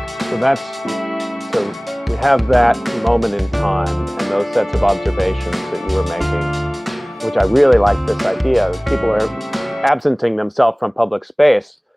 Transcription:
0.00 0.84 C#3 medium
0.00 0.83 G3 medium
0.00 0.83 A3 medium
0.00 2.83 A3 medium
0.00 0.85 E4 medium
0.00 2.83 G4 medium
0.00 3.50 A4 medium
0.00 2.83 E5 loud
0.00 3.50 E5 medium
0.00 3.50 G5 medium
0.00 3.50 C#6 medium
0.07 closed hi-hat medium
0.20 snare loud
0.20 clap medium
0.20 closed hi-hat loud
0.41 closed hi-hat soft
0.56 closed hi-hat medium
0.73 closed hi-hat medium
0.85 2.49 G3 medium
0.85 2.50 A3 medium
0.85 2.51 C#4 medium
0.85 1.50 E4 loud
0.85 closed hi-hat loud
0.89 2.51 E4 medium
1.20 closed hi-hat medium
1.40 closed hi-hat soft
1.53 snare loud
1.53 clap medium
1.53 closed hi-hat medium
1.73 closed hi-hat soft
1.86 2.04 C#4 medium
1.86 closed hi-hat medium
2.07 kick medium
2.07 closed hi-hat medium
2.22 closed hi-hat medium
2.39 kick medium
2.53 3.54 C#3 soft
2.53 3.53 G3 soft
2.53 3.52 A3 soft
2.53 2.83 C4 medium
2.53 3.54 G4 medium
2.53 kick medium
2.53 closed hi-hat medium
2.74 closed hi-hat medium
2.86 3.17 C#4 medium
2.86 snare loud
2.86 clap loud
2.86 closed hi-hat medium
3.07 kick medium
3.22 closed hi-hat medium
3.39 kick medium
3.39 closed hi-hat medium
3.52 4.01 D2 loud
3.52 6.15 F3 medium
3.52 8.16 F3 medium
3.52 6.16 A3 medium
3.52 8.16 D4 loud
3.52 3.83 D4 loud
3.52 6.17 D4 medium
3.52 8.16 A4 loud
3.52 8.50 A4 medium
3.52 8.50 D5 medium
3.52 8.50 F5 medium
3.52 8.50 D6 medium
3.52 kick loud
3.52 closed hi-hat loud
3.57 3.63 E4 medium
3.63 6.20 F4 medium
3.86 4.17 C4 medium
3.86 closed hi-hat medium
4.07 closed hi-hat soft
4.20 4.70 D4 medium
4.20 snare loud
4.20 clap medium
4.20 closed hi-hat medium
4.40 closed hi-hat soft
4.53 closed hi-hat medium
4.73 4.86 A1 medium
4.73 5.03 D4 medium
4.73 kick medium
4.73 closed hi-hat medium
4.88 closed hi-hat medium
5.06 kick medium
5.06 closed hi-hat soft
5.20 5.50 C2 medium
5.20 kick medium
5.20 closed hi-hat medium
5.40 closed hi-hat medium
5.53 snare loud
5.53 clap loud
5.53 closed hi-hat loud
5.74 closed hi-hat soft
5.87 6.05 D2 medium
5.87 closed hi-hat medium
6.06 closed hi-hat medium
6.17 6.67 D2 loud
6.17 8.48 F3 medium
6.17 8.49 A3 medium
6.17 8.50 D4 medium
6.17 6.83 F4 loud
6.17 closed hi-hat medium
6.22 8.50 F4 medium
6.41 closed hi-hat soft
6.53 closed hi-hat medium
6.74 closed hi-hat soft
6.86 snare loud
6.86 clap medium
6.86 closed hi-hat medium
7.20 7.38 D4 medium
7.20 closed hi-hat medium
7.40 7.52 C2 loud
7.40 kick medium
7.40 closed hi-hat medium
7.56 closed hi-hat medium
7.72 kick medium
7.87 8.16 D2 medium
7.87 8.17 C4 medium
7.87 kick medium
7.87 closed hi-hat medium
8.07 closed hi-hat medium
8.20 8.50 D4 medium
8.20 snare loud
8.20 clap loud
8.20 closed hi-hat medium
8.40 kick medium
8.53 9.30 A1 loud
8.53 9.89 A3 medium
8.53 9.89 G4 loud
8.53 9.89 A4 medium
8.53 9.89 E5 medium
8.53 9.89 E5 loud
8.53 9.89 G5 medium
8.53 9.89 C#6 medium
8.53 snare soft
8.53 closed hi-hat medium
8.73 closed hi-hat medium
8.86 9.89 C#3 medium
8.86 9.89 G3 medium
8.86 9.89 A3 medium
8.86 9.17 C#4 loud
8.86 kick loud
8.86 closed hi-hat loud
8.91 9.89 E4 medium
9.20 9.50 C4 medium
9.20 closed hi-hat medium
9.40 closed hi-hat soft
9.53 9.89 C#4 medium
9.53 snare loud
9.53 clap medium
9.53 closed hi-hat medium

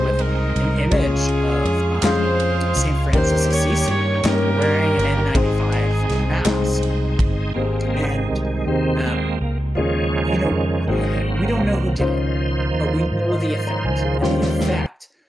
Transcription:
0.00 0.51 C2 medium
0.00 0.93 G#2 medium
0.00 0.88 G#3 medium
0.00 0.91 G#3 medium
0.00 0.88 C4 medium
0.00 0.93 C4 medium
0.00 0.15 D#4 medium
0.00 0.88 D#4 medium
0.00 0.93 D#4 medium
0.00 0.92 G#4 medium
0.00 0.19 C5 medium
0.00 0.93 C5 medium
0.19 0.90 D#4 medium
0.19 0.93 A#4 medium
0.19 ride soft
0.56 0.89 C2 loud
0.56 ride soft
0.91 1.61 C#2 loud
0.91 1.98 C#3 medium
0.91 1.78 G#3 medium
0.91 3.09 G#3 medium
0.91 1.78 C#4 medium
0.91 3.09 C#4 medium
0.91 0.98 E4 medium
0.91 1.78 F4 medium
0.91 2.00 F4 medium
0.91 1.78 G#4 medium
0.91 1.78 C#5 medium
0.91 kick loud
0.91 ride medium
0.96 2.00 C#4 medium
0.96 3.12 F4 medium
0.96 2.04 G#4 loud
1.28 ride soft
1.64 1.99 F2 medium
1.64 ride soft
2.02 2.72 F2 medium
2.02 2.89 G#3 medium
2.02 2.89 C#4 medium
2.02 2.89 F4 medium
2.02 3.10 F4 medium
2.02 3.10 G#4 medium
2.02 2.90 G#4 medium
2.02 2.87 C5 loud
2.02 2.90 F5 medium
2.02 snare loud
2.02 clap medium
2.02 ride medium
2.40 ride soft
2.76 3.10 C#2 loud
2.76 ride soft
3.13 3.83 D#2 loud
3.13 5.31 D#3 medium
3.13 4.20 D#3 medium
3.13 5.31 G3 medium
3.13 3.99 A#3 medium
3.13 5.30 A#3 medium
3.13 5.30 C#4 medium
3.13 3.99 C#4 medium
3.13 4.00 D#4 medium
3.13 5.31 G4 medium
3.13 4.00 G4 medium
3.13 4.21 G4 medium
3.13 4.00 A#4 medium
3.13 3.49 C5 loud
3.13 kick loud
3.13 ride medium
3.50 3.88 C#5 loud
3.50 ride soft
3.87 4.21 G2 medium
3.87 4.23 C#5 loud
3.87 ride soft
4.23 4.94 G2 loud
4.23 5.10 A#3 medium
4.23 5.10 C#4 medium
4.23 5.32 C#4 medium
4.23 5.10 D#4 medium
4.23 5.11 G4 medium
4.23 5.32 G4 medium
4.23 5.11 C#5 medium
4.23 snare loud
4.23 clap medium
4.23 ride medium
4.28 5.37 A#4 loud
4.62 ride soft
4.97 5.31 G1 medium
4.97 ride soft
5.34 6.04 G#1 loud
5.34 6.42 G#2 medium
5.34 6.21 G#3 medium
5.34 7.53 G#3 medium
5.34 6.21 C4 medium
5.34 7.53 C4 medium
5.34 6.79 C4 medium
5.34 6.21 D#4 medium
5.34 7.53 D#4 medium
5.34 6.79 D#4 medium
5.34 6.22 G#4 medium
5.34 6.84 G#4 medium
5.34 6.22 C5 medium
5.34 kick loud
5.34 ride medium
5.72 ride soft
6.09 6.43 C2 medium
6.09 snare soft
6.09 ride soft
6.45 7.15 C2 loud
6.45 7.32 G#3 medium
6.45 7.32 C4 medium
6.45 7.32 D#4 medium
6.45 7.32 G#4 medium
6.45 7.32 C5 medium
6.45 snare loud
6.45 clap loud
6.45 ride medium
6.83 ride soft
7.19 7.53 G1 medium
7.19 kick medium
7.19 ride soft
7.54 8.26 G#1 medium
7.54 8.63 G#2 medium
7.54 7.95 G#3 soft
7.54 8.05 A#3 soft
7.54 8.42 C4 medium
7.54 8.05 C4 soft
7.54 8.43 D#4 medium
7.54 8.43 G4 medium
7.54 8.43 G#4 medium
7.94 9.01 C3 soft
7.94 9.01 D#3 soft
7.94 8.65 G#3 medium
8.30 8.64 C2 medium
8.66 9.37 D#2 medium
8.66 9.53 C4 soft
8.66 9.05 C4 medium
8.66 9.54 D#4 soft
8.66 9.54 G4 soft
8.66 9.54 G#4 soft
9.06 9.38 G#3 soft
9.06 9.39 A#3 soft
9.06 9.39 C4 medium
9.41 9.75 C#2 medium
9.41 9.58 A#3 medium
9.75 10.48 D#2 medium
9.75 11.22 C#3 soft
9.75 11.22 D#3 soft
9.75 10.85 D#3 soft
9.75 10.84 F3 soft
9.75 11.22 G#3 medium
9.75 10.64 C#4 medium
9.75 10.85 C#4 soft
9.75 10.64 D#4 soft
9.75 10.64 F4 medium
9.75 10.65 G#4 medium
10.51 10.86 F2 medium
10.87 11.59 G#1 medium
10.87 11.96 G#2 medium
10.87 11.95 F#3 soft
10.87 11.96 A#3 soft
10.87 11.96 C4 soft
10.87 11.75 C4 medium
10.87 11.76 D#4 medium
10.87 11.76 F#4 soft
10.87 11.76 G#4 medium
11.62 11.97 C2 medium
11.98 12.70 C#2 medium
11.98 13.08 C#3 medium
11.98 14.18 D#3 soft
11.98 14.17 F3 soft
11.98 12.87 C#4 medium
11.98 12.87 D#4 medium
11.98 12.87 F4 medium
11.98 14.18 C5 soft
11.98 12.87 C5 medium
12.73 13.08 D#2 medium
13.11 13.86 G#2 medium
13.30 13.66 D#5 soft
13.30 13.65 C6 soft
13.67 13.85 C#5 soft
13.67 13.85 A#5 medium
13.84 14.21 C#2 medium
13.84 14.03 C5 soft
13.84 14.03 G#5 medium
14.04 14.39 G#4 soft
14.04 14.40 F5 soft
14.21 14.86 D#2 medium
14.21 14.86 C#3 soft
14.21 14.86 D#3 medium
14.21 14.86 F3 soft
14.21 14.86 G3 soft
14.21 14.86 C#4 medium
14.21 14.86 F4 medium
14.21 14.86 G4 medium
14.21 14.86 C5 medium
14.21 14.86 C5 soft
14.21 snare soft
14.42 snare soft
14.61 snare soft

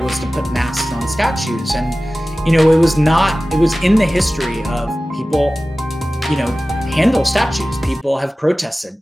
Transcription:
0.00 0.21 C2 loud
0.00 0.33 C3 medium
0.00 0.10 D#3 medium
0.00 1.66 D#3 medium
0.00 0.78 G3 medium
0.00 0.56 C4 loud
0.00 1.66 C4 medium
0.00 1.68 F4 medium
0.00 0.30 G5 loud
0.00 0.30 C6 loud
0.10 1.24 D#3 medium
0.10 clap medium
0.10 closed hi-hat medium
0.22 0.44 C2 loud
0.33 0.55 C3 medium
0.33 1.65 A#5 medium
0.33 0.51 C6 medium
0.33 closed hi-hat medium
0.45 0.99 A#1 loud
0.45 closed hi-hat medium
0.56 0.77 C3 medium
0.56 0.74 C6 medium
0.56 kick loud
0.56 open hi-hat medium
0.68 closed hi-hat medium
0.78 1.69 C3 medium
0.78 0.97 A#5 loud
0.78 clap loud
0.78 closed hi-hat medium
0.91 closed hi-hat medium
1.01 1.38 C2 loud
1.01 1.11 G2 medium
1.01 1.11 C3 medium
1.01 1.12 D#3 loud
1.01 1.19 C6 medium
1.01 closed hi-hat medium
1.13 closed hi-hat medium
1.24 1.57 G2 loud
1.24 1.57 C3 loud
1.24 1.57 D#3 loud
1.24 1.69 C4 medium
1.24 1.42 G5 loud
1.24 closed hi-hat medium
1.36 1.68 G2 loud
1.36 closed hi-hat medium
1.47 1.69 G3 medium
1.47 1.65 C6 medium
1.47 closed hi-hat medium
1.59 closed hi-hat soft
1.69 2.35 F1 loud
1.69 2.14 D#3 medium
1.69 5.29 F3 medium
1.69 5.29 D#4 medium
1.69 5.29 G#4 medium
1.69 2.12 F5 loud
1.69 2.12 G#5 loud
1.69 closed hi-hat medium
1.92 3.06 F3 medium
1.92 closed hi-hat medium
2.15 2.36 D#3 medium
2.15 3.47 G#5 loud
2.15 2.33 C6 medium
2.15 closed hi-hat medium
2.27 closed hi-hat medium
2.38 2.74 D#1 loud
2.38 2.59 D#3 loud
2.38 2.56 C6 medium
2.38 closed hi-hat medium
2.50 closed hi-hat medium
2.60 3.50 D#3 medium
2.60 2.78 A#5 medium
2.60 clap loud
2.60 closed hi-hat medium
2.72 2.83 F2 loud
2.72 closed hi-hat medium
2.83 3.05 F1 loud
2.83 2.93 G#2 loud
2.83 2.93 C3 medium
2.83 2.93 D#3 loud
2.83 3.01 C6 medium
2.83 closed hi-hat medium
2.95 closed hi-hat medium
3.06 3.49 F1 loud
3.06 3.39 G#2 loud
3.06 3.39 C3 loud
3.06 3.39 D#3 loud
3.06 4.20 C4 loud
3.06 3.24 G#5 medium
3.06 closed hi-hat medium
3.18 closed hi-hat medium
3.28 4.42 G#3 medium
3.28 3.46 C6 medium
3.28 closed hi-hat medium
3.41 closed hi-hat soft
3.51 3.85 F1 loud
3.51 3.96 D#3 loud
3.51 3.94 G#5 loud
3.51 3.94 C6 loud
3.51 closed hi-hat medium
3.74 4.88 F3 medium
3.74 clap loud
3.74 closed hi-hat medium
3.86 4.08 F1 loud
3.97 4.18 D#3 medium
3.97 4.61 A#5 medium
3.97 4.15 C6 medium
3.97 closed hi-hat medium
4.09 4.63 F1 loud
4.09 closed hi-hat medium
4.16 4.41 D#3 loud
4.16 4.37 C6 medium
4.16 kick loud
4.16 closed hi-hat medium
4.16 open hi-hat medium
4.31 closed hi-hat medium
4.42 5.33 D#3 medium
4.42 4.60 A#5 medium
4.42 clap loud
4.42 closed hi-hat medium
4.54 closed hi-hat medium
4.65 4.87 F1 loud
4.65 4.75 G#2 medium
4.65 4.75 C3 loud
4.65 4.75 D#3 loud
4.65 4.86 G#5 medium
4.65 4.83 C6 medium
4.65 closed hi-hat medium
4.77 closed hi-hat medium
4.88 5.33 C4 loud
4.88 5.06 G#5 medium
5.10 5.33 G#3 medium
5.10 5.28 C6 medium
5.33 5.99 C2 loud
5.33 5.77 C3 medium
5.33 8.02 D#3 medium
5.33 8.02 C4 medium
5.33 8.02 G4 medium
5.33 5.76 D#5 loud
5.33 5.76 G5 loud
5.33 closed hi-hat medium
5.56 6.69 D#3 medium
5.56 closed hi-hat medium
5.78 6.00 C3 medium
5.78 7.11 G5 loud
5.78 5.96 C6 medium
5.78 closed hi-hat medium
5.91 closed hi-hat medium
6.01 6.45 D#2 loud
6.01 6.23 C3 medium
6.01 6.19 C6 medium
6.01 closed hi-hat medium
6.13 closed hi-hat medium
6.24 7.14 C3 medium
6.24 6.42 A#5 loud
6.24 clap loud
6.24 closed hi-hat medium
6.36 closed hi-hat medium
6.47 6.68 C2 loud
6.47 6.57 G2 medium
6.47 6.57 C3 medium
6.47 6.57 D#3 medium
6.47 6.65 C6 medium
6.47 closed hi-hat medium
6.59 closed hi-hat medium
6.69 7.13 C2 loud
6.69 7.02 G2 loud
6.69 7.02 C3 loud
6.69 7.02 D#3 loud
6.69 7.83 C4 loud
6.69 6.87 G5 loud
6.69 closed hi-hat medium
6.81 closed hi-hat medium
6.92 8.02 G3 medium
6.92 7.10 C6 medium
6.92 closed hi-hat medium
7.04 closed hi-hat soft
7.15 7.48 C2 loud
7.15 7.59 C3 medium
7.15 7.58 G5 loud
7.15 7.58 C6 loud
7.15 closed hi-hat medium
7.38 8.02 D#3 medium
7.38 clap medium
7.38 closed hi-hat medium
7.50 7.71 C2 loud
7.60 7.82 C3 medium
7.60 8.02 A#5 medium
7.60 7.78 C6 medium
7.60 closed hi-hat medium
7.72 8.02 A#1 loud
7.72 closed hi-hat medium
7.83 8.02 C3 medium
7.83 8.01 C6 medium
7.83 kick loud
7.83 open hi-hat medium
7.95 closed hi-hat medium

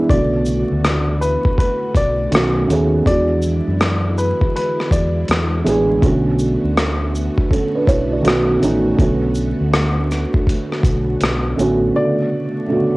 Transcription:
0.00 0.12 E3 medium
0.00 2.28 E3 medium
0.00 0.12 G#3 medium
0.00 0.11 B3 medium
0.00 5.98 B3 medium
0.00 0.12 D4 medium
0.00 0.11 E4 medium
0.09 0.63 B1 loud
0.09 1.16 C#3 medium
0.09 1.14 D3 medium
0.09 3.03 A3 medium
0.09 1.15 A3 medium
0.09 1.15 B3 medium
0.09 2.29 F#4 medium
0.09 1.17 D5 medium
0.09 kick loud
0.09 closed hi-hat medium
0.13 1.16 F#4 medium
0.46 shaker soft
0.71 1.35 D2 medium
0.84 cross-stick loud
0.84 closed hi-hat medium
1.21 1.54 B4 medium
1.21 shaker soft
1.45 kick medium
1.58 1.92 B4 medium
1.58 kick medium
1.58 closed hi-hat medium
1.95 2.27 B1 medium
1.95 2.29 D5 medium
1.95 kick medium
1.95 closed hi-hat medium
1.95 shaker soft
2.31 2.64 B1 medium
2.31 2.63 D#3 medium
2.31 3.05 D#3 medium
2.31 2.64 A3 medium
2.31 2.64 B3 medium
2.31 2.65 C#4 medium
2.31 3.05 F#4 medium
2.31 closed hi-hat medium
2.35 2.66 F#4 medium
2.35 cross-stick loud
2.67 3.01 D#2 medium
2.67 2.97 D#3 medium
2.67 2.98 A3 medium
2.67 2.99 B3 medium
2.67 2.99 C#4 medium
2.67 closed hi-hat soft
2.67 shaker soft
2.72 3.00 G#4 medium
3.05 3.59 E2 loud
3.05 8.20 D3 medium
3.05 4.10 E3 medium
3.05 5.99 G#3 medium
3.05 4.11 G#3 medium
3.05 4.11 B3 medium
3.05 4.12 D4 medium
3.05 5.99 E4 medium
3.05 4.14 D5 medium
3.05 kick medium
3.05 closed hi-hat medium
3.10 4.13 F#4 medium
3.42 shaker medium
3.68 4.32 F#2 medium
3.81 cross-stick loud
3.81 closed hi-hat medium
4.18 4.51 B4 medium
4.18 shaker soft
4.41 kick medium
4.56 4.88 B4 medium
4.56 closed hi-hat medium
4.80 cross-stick soft
4.91 5.23 E2 medium
4.91 5.49 D5 medium
4.91 kick medium
4.91 closed hi-hat soft
4.91 shaker medium
5.28 5.61 E2 loud
5.28 cross-stick loud
5.28 closed hi-hat medium
5.64 5.98 A1 medium
5.64 5.94 E3 medium
5.64 5.94 G#3 medium
5.64 5.95 B3 medium
5.64 5.96 D4 medium
5.64 closed hi-hat medium
5.64 shaker soft
5.69 5.96 G#4 loud
6.00 6.56 B1 loud
6.00 7.06 D3 medium
6.00 7.07 A3 medium
6.00 11.91 A3 medium
6.00 7.07 B3 medium
6.00 11.91 B3 medium
6.00 7.08 C#4 medium
6.00 11.91 F#4 medium
6.00 kick loud
6.00 closed hi-hat medium
6.05 7.09 F#4 medium
6.39 shaker soft
6.64 7.28 D2 medium
6.77 cross-stick loud
6.77 closed hi-hat medium
7.15 shaker soft
7.38 kick medium
7.51 7.74 C#4 soft
7.51 7.74 A4 medium
7.51 kick medium
7.51 closed hi-hat medium
7.75 7.87 D4 medium
7.75 7.87 B4 medium
7.87 8.20 B1 medium
7.87 8.11 E4 medium
7.87 8.11 C#5 medium
7.87 kick loud
7.87 closed hi-hat medium
7.87 shaker soft
8.12 8.25 F#4 soft
8.12 8.47 D5 medium
8.22 8.57 B1 medium
8.22 8.55 D#3 medium
8.22 8.99 D#3 medium
8.22 8.56 A3 medium
8.22 8.56 B3 medium
8.22 8.57 C#4 medium
8.22 closed hi-hat medium
8.26 8.57 F#4 loud
8.26 cross-stick loud
8.59 8.94 A1 medium
8.59 8.90 D#3 medium
8.59 8.90 A3 medium
8.59 8.91 B3 medium
8.59 8.91 C#4 medium
8.59 closed hi-hat soft
8.59 shaker medium
8.64 8.92 D#4 medium
8.96 9.52 B1 loud
8.96 10.02 D3 medium
8.96 11.92 D3 medium
8.96 10.03 A3 medium
8.96 10.04 B3 medium
8.96 10.04 C#4 medium
8.96 kick loud
8.96 closed hi-hat medium
9.01 10.05 F#4 medium
9.35 shaker soft
9.61 10.24 D2 medium
9.73 cross-stick loud
9.73 closed hi-hat medium
10.11 cross-stick soft
10.11 shaker soft
10.34 kick medium
10.47 kick medium
10.47 closed hi-hat medium
10.72 cross-stick soft
10.83 11.16 B1 medium
10.83 kick loud
10.83 closed hi-hat medium
10.83 shaker soft
11.21 11.53 B1 medium
11.21 cross-stick loud
11.21 closed hi-hat medium
11.56 11.90 A1 medium
11.56 11.86 D3 medium
11.56 11.87 A3 medium
11.56 11.87 B3 medium
11.56 11.88 C#4 medium
11.56 closed hi-hat soft
11.56 shaker soft
11.61 11.88 F#4 medium
11.94 12.96 B2 medium
11.94 12.51 C#3 medium
11.94 12.50 D3 medium
11.94 12.50 A3 medium
11.94 12.96 A3 medium
11.94 12.96 B3 medium
11.94 12.51 B3 medium
11.94 12.96 F#4 medium
11.94 12.96 D5 medium
11.98 12.52 F#4 medium
12.67 12.96 C#3 medium
12.67 12.96 D3 medium
12.67 12.96 A3 medium
12.67 12.96 B3 medium
12.72 12.96 F#4 medium

